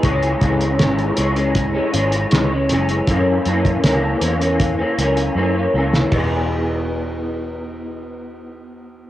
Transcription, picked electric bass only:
X:1
M:4/4
L:1/8
Q:1/4=79
K:E
V:1 name="Picked electric bass" clef=bass
C,, C,, G,,, C,,2 G,,, C,, F,,, | F,, F,, C,, E,,2 C,, F,, C,, | E,,,8 |]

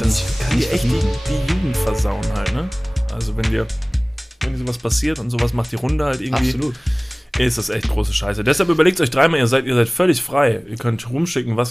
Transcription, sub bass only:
X:1
M:4/4
L:1/8
Q:1/4=123
K:F#m
V:1 name="Sub bass" clef=bass
z F,,, z F,,, z F,,, z F,,, | z F,,, z F,,, z F,,, z F,,, | z8 | z8 |
z8 | z8 |]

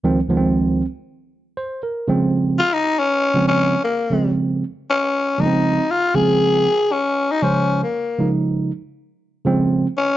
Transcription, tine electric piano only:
X:1
M:4/4
L:1/16
Q:"Swing 16ths" 1/4=118
K:Bbm
V:1 name="Tine electric piano" clef=bass
[D,,E,F,A,C] z [D,,E,F,A,_C=C]4 z6 c2 B2 | [D,F,A,C]4 z6 [D,F,A,C]3 z3 | [D,F,A,C]4 z6 [D,F,A,B,C]3 z3 | [D,F,A,C]4 z6 [D,F,A,c]3 z3 |
[D,F,A,E]4 z6 [D,F,A,C]3 z3 |]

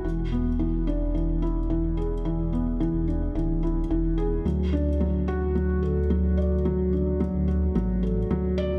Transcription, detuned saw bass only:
X:1
M:4/4
L:1/16
Q:1/4=109
K:Emix
V:1 name="Detuned saw bass" clef=bass
E,,,16- | E,,,4- E,,, E,,,3 D,,,4 E,,,4 | D,,16- | D,,4- D,, D,,3 A,,,4 D,,4 |]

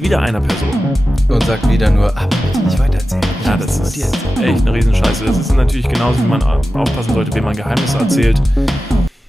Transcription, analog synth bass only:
X:1
M:4/4
L:1/16
Q:1/4=132
K:C#phr
V:1 name="Analog synth bass" clef=bass
C,, C,, z C,, z C,, z C, z C,, z C, C,, z C,, z | F,,, F,,, z F,,, z F,,, z F,, z F,,, z F,, F,,, z F,,, z | F,,, F,,, z F,,, z F,,, z F,, z F,,, z F,, F,,, z F,,, z | C,, C,, z C,, z C,, z C, z C,, z C, C,, z C,, z |
C,, C,, z C,, z C,, z C, z C,, z C, C,, z C,, z |]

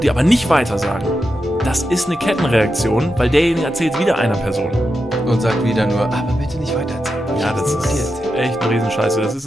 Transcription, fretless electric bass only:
X:1
M:4/4
L:1/16
Q:"Swing 16ths" 1/4=77
K:C
V:1 name="Fretless electric bass" clef=bass
E,,,4- E,,, z G,,, F,,, z4 D,, z C,, G,,, | C,, z4 z G,,, G,,, B,,, z B,,,4- B,,, z | E,,,4- E,,, z G,,, F,,, z8 |]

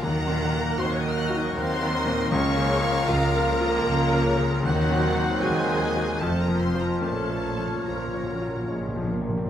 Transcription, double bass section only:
X:1
M:3/4
L:1/8
Q:1/4=76
K:Bbm
V:1 name="Double bass section" clef=bass
E,,2 E,,2 E,,2 | D,,2 D,,2 D,,2 | E,,2 E,,2 F,,,2 | B,,,2 B,,,2 B,,,2 |]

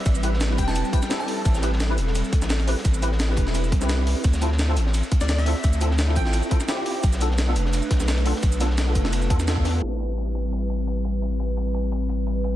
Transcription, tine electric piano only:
X:1
M:4/4
L:1/16
Q:"Swing 16ths" 1/4=172
K:Am
V:1 name="Tine electric piano"
z2 [CEGB] z2 [CEGB]4- [CEGB] [CEGB] z [CEGA]4- | [CEGA]2 [CEGB] z2 [CEGB] z8 [CEGB] z | z2 [CEGB] z2 [CEGB]4- [CEGB] z [CEGB]4- [CEGB] | z2 [CEFA] z2 [CEFA] z8 [CEFA] z |
z2 [CEFA] z2 [CEFA]4- [CEFA] [CEFA] z [CEFG]4 | z2 [B,DFA] z2 [B,DFA] z8 [B,DFA] z | z2 [B,DFA] z2 [B,DFA]4- [B,DFA] [B,DFA] z [B,DFA]4 | [CEGB]16- |
[CEGB]16 |]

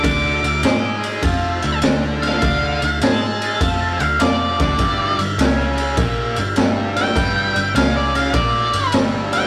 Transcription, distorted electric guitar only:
X:1
M:4/4
L:1/8
Q:"Swing" 1/4=101
K:G
V:1 name="Distorted electric guitar" clef=bass
[D,D] D, [^G,^G]2 [=F,=F] D, [D,D]2 | [D,D] D, [^G,^G]2 [=F,=F] D, [F,F] [D,D] | [G,,G,] G,, [^C,^C]2 [_B,,_B,] G,, [G,,G,]2 | [G,,G,] G,, [^C,^C]2 [_B,,_B,] G,, [G,,G,]2 |]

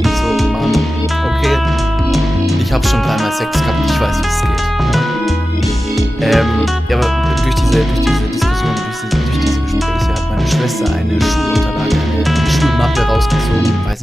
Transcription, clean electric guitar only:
X:1
M:4/4
L:1/16
Q:"Swing 16ths" 1/4=86
K:C#m
V:1 name="Clean electric guitar"
D6 E2 E6 z2 | C2 D2 E2 D2 G2 G2 B3 z | z4 G2 F2 E6 G2 | F8 E6 z2 |
D6 E2 E2 G6 |]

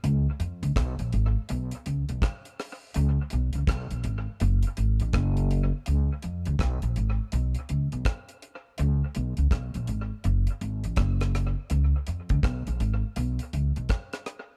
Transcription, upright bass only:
X:1
M:4/4
L:1/16
Q:"Swing 16ths" 1/4=82
K:Dbmix
V:1 name="Upright bass" clef=bass
D,, z F,, D,, C,, B,,, A,,, z C,, z D,, C,, z4 | D,, z C,, D,, C,, B,,, A,,, z G,,, z A,,, =A,,, G,,,3 z | D,, z F,, D,, C,, B,,, A,,, z C,, z D,, C,, z4 | D,, z C,, D,, C,, B,,, A,,, z G,,, z A,,, =A,,, G,,,3 z |
D,, z F,, D,, C,, B,,, A,,, z C,, z D,, C,, z4 |]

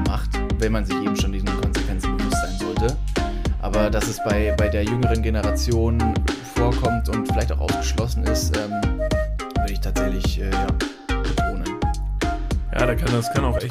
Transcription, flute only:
X:1
M:4/4
L:1/16
Q:"Swing 16ths" 1/4=106
K:Ab
V:1 name="Flute"
z16 | f z2 a z2 f z3 e z2 f z e | e z2 f z2 e z3 g z4 z | f z2 g z2 f z3 e z2 f z e |
e z2 f z2 e z3 g z4 z | f z2 a z2 f z3 e z2 f z e |]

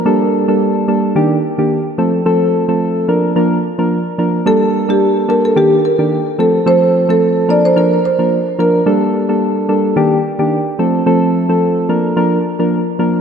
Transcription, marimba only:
X:1
M:4/4
L:1/16
Q:"Swing 16ths" 1/4=109
K:Bb
V:1 name="Marimba"
z16 | z16 | A2 z G z2 B A G z B z3 A z | c2 z A z2 d c B z c z3 B z |
z16 | z16 |]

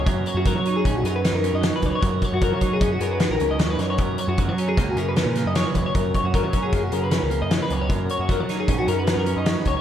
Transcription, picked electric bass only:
X:1
M:5/4
L:1/16
Q:1/4=153
K:D#phr
V:1 name="Picked electric bass" clef=bass
F,,2 z F,,2 F,3 A,,,2 F,,3 F,,2 F,,2 z C,, z | F,,2 z F,,2 F,3 F,,2 F,,3 A,,, C,,2 D,,2 F,,2 | F,,2 z F,,2 F,3 C,,2 F,,3 A,,2 F,,2 z E,, z | F,,2 z F,,2 F,3 F,,2 F,,3 C,,2 F,,2 z C,,2 |
F,,2 z F,,2 F,3 A,,,2 F,,3 F,,2 F,,2 z C,, z |]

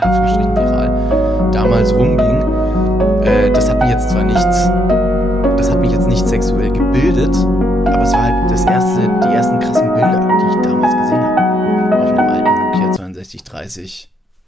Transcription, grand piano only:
X:1
M:4/4
L:1/8
Q:1/4=111
K:G#dor
V:1 name="Grand piano" clef=bass
F, G, B, z D F, G, B, | z D F, G, B, D z F, | E, F, A, z C E, F, A, | z C E, F, A, C z E, |
F, G, B, z D F, G, B, | z D F, G, B, D z F, |]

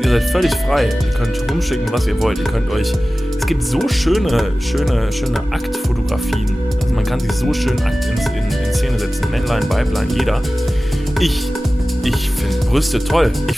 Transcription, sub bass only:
X:1
M:4/4
L:1/16
Q:"Swing 16ths" 1/4=124
K:Bm
V:1 name="Sub bass" clef=bass
B,,,3 F,,,3 B,,,3 F,,,3 B,,,2 F,,, z | B,,,3 F,,,3 B,,,3 F,,,3 B,,,2 F,,, z | B,,,3 F,,,3 B,,,3 F,,,3 B,,,2 F,,, z | B,,,3 F,,,3 B,,,3 F,,,3 A,,,2 A,,,2 |
B,,,3 F,,,3 B,,,3 F,,,3 B,,,2 F,,, z | B,,,3 F,,,3 B,,,3 F,,,3 B,,,2 F,,, z | B,,,3 F,,,3 B,,,3 F,,,3 B,,,2 F,,, z |]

